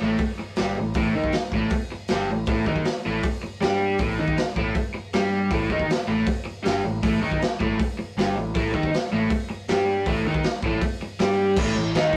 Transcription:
0.02 A1 A2 A3
0.18 muted picked electric bass stroke, muted overdriven electric guitar stroke, kick, open hi-hat
0.40 muted overdriven electric guitar stroke, muted picked electric bass stroke
0.56 G1 G2 G3, snare, open hi-hat
0.77 A1 A2
0.94 A1 A2 A3, kick, open hi-hat
1.15 D#2 D#3 D#4
1.24 kick
1.32 muted overdriven electric guitar stroke, muted picked electric bass stroke, snare, open hi-hat
1.52 A1 A2 A3, kick
1.70 muted picked electric bass stroke, muted overdriven electric guitar stroke, kick, open hi-hat
1.92 muted overdriven electric guitar stroke, muted picked electric bass stroke
2.08 G1 G2, snare, open hi-hat
2.12 G3
2.30 A1 A2
2.46 A1 A2 A3, kick, open hi-hat
2.66 D#2 D#3 D#4, kick
2.76 kick
2.85 muted overdriven electric guitar stroke, muted picked electric bass stroke, snare, open hi-hat
3.05 A1 A2 A3
3.23 muted picked electric bass stroke, muted overdriven electric guitar stroke, kick, open hi-hat
3.43 muted overdriven electric guitar stroke, muted picked electric bass stroke
3.61 G2 G3 G4, snare, open hi-hat
3.98 A1 A2 A3, kick, open hi-hat
4.19 D#2 D#3 D#4
4.28 kick
4.37 muted picked electric bass stroke, muted overdriven electric guitar stroke, snare, open hi-hat
4.56 A1 A2 A3, kick
4.75 muted picked electric bass stroke, muted overdriven electric guitar stroke, kick, open hi-hat
4.94 muted overdriven electric guitar stroke, muted picked electric bass stroke
5.13 G2 G3 G4, snare, open hi-hat
5.51 A1 A2 A3, kick, open hi-hat
5.70 D#2 D#3 D#4, kick
5.79 kick
5.89 muted overdriven electric guitar stroke, muted picked electric bass stroke, snare, open hi-hat
6.08 A1 A2 A3
6.27 muted picked electric bass stroke, muted overdriven electric guitar stroke, kick, open hi-hat
6.45 muted overdriven electric guitar stroke, muted picked electric bass stroke
6.63 G1 G2 G3, snare, open hi-hat
6.84 A1 A2
7.03 A1 A2 A3, kick, open hi-hat
7.21 D#2 D#3 D#4
7.32 kick
7.40 muted overdriven electric guitar stroke, muted picked electric bass stroke, snare, open hi-hat
7.59 A1 A2 A3, kick
7.79 muted overdriven electric guitar stroke, muted picked electric bass stroke, kick, open hi-hat
7.99 muted overdriven electric guitar stroke, muted picked electric bass stroke
8.17 G1 G2 G3, snare, open hi-hat
8.36 A1 A2
8.55 A1 A2 A3, kick, open hi-hat
8.74 D#2 D#3 D#4, kick
8.83 kick
8.92 muted overdriven electric guitar stroke, muted picked electric bass stroke, snare, open hi-hat
9.12 A1 A2 A3
9.30 muted overdriven electric guitar stroke, muted picked electric bass stroke, kick, open hi-hat
9.49 muted picked electric bass stroke, muted overdriven electric guitar stroke
9.68 G2 G3 G4, snare, open hi-hat
10.06 A1 A2 A3, kick, open hi-hat
10.25 D#2 D#3 D#4
10.34 kick
10.43 muted picked electric bass stroke, muted overdriven electric guitar stroke, snare, open hi-hat
10.63 A1 A2 A3, kick
10.81 muted picked electric bass stroke, muted overdriven electric guitar stroke, kick, open hi-hat
11.01 muted picked electric bass stroke, muted overdriven electric guitar stroke
11.19 G2 G3 G4, snare, open hi-hat
11.57 A1 A2 A3, kick, crash
11.77 A1 A2
11.95 D#2 D#3 D#4, snare, crash
12.13 muted picked electric bass stroke, kick

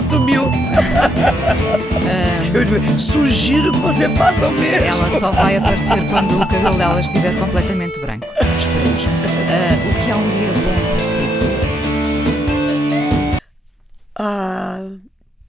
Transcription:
0.00 E1 E2 B2
0.10 B5, snare, closed hi-hat
0.21 muted distorted electric guitar stroke, muted picked electric bass stroke
0.31 A5, muted distorted electric guitar stroke, muted picked electric bass stroke, snare, closed hi-hat
0.42 E1 E2 B2
0.52 E1 E2 B2 G5, closed hi-hat
0.64 E1 E2 B2
0.74 E1 E2 B2 E5, kick, closed hi-hat
0.85 E1 E2 B2
0.95 G1 G2 D3 D5, kick, closed hi-hat
1.07 E1 E2 B2
1.16 E1 E2 B2 B4, snare, closed hi-hat
1.27 C2 C3 G3 C4, kick
1.37 A#4, closed hi-hat
1.49 E1 E2 B2, kick
1.58 D2 D3 A3 A4, kick, closed hi-hat
1.70 muted distorted electric guitar stroke, muted picked electric bass stroke, snare
1.80 A4, snare, closed hi-hat
1.91 E2 E3 B3, kick
2.01 D2 D3 A3, snare, closed hi-hat
2.23 A2 A3 E4, kick, closed hi-hat
2.35 D2 D3 A3
2.44 closed hi-hat
2.55 D2 D3 A3
2.65 D2 D3 A3, closed hi-hat
2.77 D2 D3 A3
2.87 snare, closed hi-hat
3.08 A2 A3 E4, kick, closed hi-hat
3.20 D2 D3 A3
3.30 D2 D3 A3, kick, closed hi-hat
3.42 D2 D3 A3
3.52 B5, snare, closed hi-hat
3.63 muted distorted electric guitar stroke, muted picked electric bass stroke
3.73 A5, muted distorted electric guitar stroke, muted picked electric bass stroke, snare, closed hi-hat
3.84 D2 D3 A3
3.94 D2 D3 A3 G5, closed hi-hat
4.05 D2 D3 A3
4.15 A2 A3 E4 A4 E5, kick, closed hi-hat
4.36 D2 D3 A3 D5, kick, closed hi-hat
4.48 C3 C4 G4 C5
4.58 B4, snare, closed hi-hat
4.79 D2 D3 A3 D4 A4, kick, closed hi-hat
5.00 D2 D3 A3 A4, kick, closed hi-hat
5.12 muted distorted electric guitar stroke, muted picked electric bass stroke
5.22 D5, snare, closed hi-hat
5.32 E2 E3 B3, kick
5.43 D2 D3 A3, snare, closed hi-hat
5.64 A2 A3 E4 E5, kick, closed hi-hat
5.76 D2 D3 A3
5.86 G5, closed hi-hat
5.98 D2 D3 A3
6.08 D2 D3 A3 A5, closed hi-hat
6.19 D2 D3 A3
6.29 snare, closed hi-hat
6.50 A2 A3 E4, kick, closed hi-hat
6.61 D2 D3 A3
6.70 D2 D3 A3 G5, kick, closed hi-hat
6.83 D2 D3 A3
6.94 G5, closed hi-hat
7.05 muted distorted electric guitar stroke, muted picked electric bass stroke
7.15 E5, muted distorted electric guitar stroke, muted picked electric bass stroke, snare, closed hi-hat
7.26 D2 D3 A3
7.36 D2 D3 A3 D5, closed hi-hat
7.47 D2 D3 A3
7.58 A4, kick, crash
8.22 D5
8.41 E2 B2 E3 G3 B3 E4 B4, kick, crash
8.53 closed hi-hat
8.64 closed hi-hat
8.74 snare, closed hi-hat
8.85 snare, closed hi-hat
9.06 E3 D5, kick, closed hi-hat
9.17 closed hi-hat
9.26 E3 G3 B3 E4 E5, closed hi-hat
9.49 E5, closed hi-hat
9.60 snare
9.70 B1, kick, snare, closed hi-hat
9.81 closed hi-hat
9.91 A1 A2 E3 A3 C4 E4, kick, closed hi-hat
10.02 closed hi-hat
10.12 D5, closed hi-hat
10.34 closed hi-hat
10.45 snare
10.55 snare, closed hi-hat
10.66 closed hi-hat
10.76 A1 A2 E3 A3 C4 E4, kick, closed hi-hat
10.98 C5, closed hi-hat
11.10 closed hi-hat
11.20 C5, closed hi-hat
11.30 snare, closed hi-hat
11.41 C2, kick, snare, closed hi-hat
11.52 closed hi-hat
11.62 D2 D3 A3 D4 F#4 D5, kick, closed hi-hat
11.73 closed hi-hat
11.83 D2 A4, closed hi-hat
11.94 closed hi-hat
12.05 closed hi-hat
12.15 snare, closed hi-hat
12.26 B4, snare, closed hi-hat
12.46 D3 A3 D4 F#4 C5, kick, closed hi-hat
12.58 closed hi-hat
12.68 D5, closed hi-hat
12.90 F#5, closed hi-hat
13.01 snare
13.11 C2, kick, snare, closed hi-hat
13.22 closed hi-hat
13.31 B1 B2 F#3 B3 D4 F#4, kick, closed hi-hat

